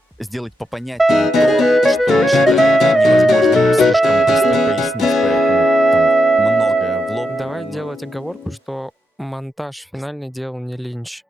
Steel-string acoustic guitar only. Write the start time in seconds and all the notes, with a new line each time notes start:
1.09 E3 B3 D#4 G#4
1.33 E3 B3 D#4 G#4
1.48 B3 D#4 G#4
1.58 E3 B3 D#4 G#4
1.83 E3 B3 D#4 G#4
2.08 F#2 C#3 E3 A3 C#4 F#4
2.32 F#2 C#3 E3 A3 C#4 F#4
2.47 E3 A3 C#4 F#4
2.57 F#2 C#3 E3 A3 C#4 F#4
2.80 F#2 C#3 E3 A3 C#4 F#4
3.04 B2 F#3 A3 D#4 F#4
3.28 B2 F#3 A3 D#4 F#4
3.42 A3 D#4 F#4
3.52 B2 F#3 A3 D#4 F#4
3.78 B2 F#3 A3 D#4 F#4
4.03 E3 B3 C#4 G#4
4.27 E3 B3 C#4 G#4
4.42 B3 C#4 G#4
4.53 E3 B3 C#4 G#4
4.78 E3 B3 C#4 G#4
4.99 E3 B3 C#4 G#4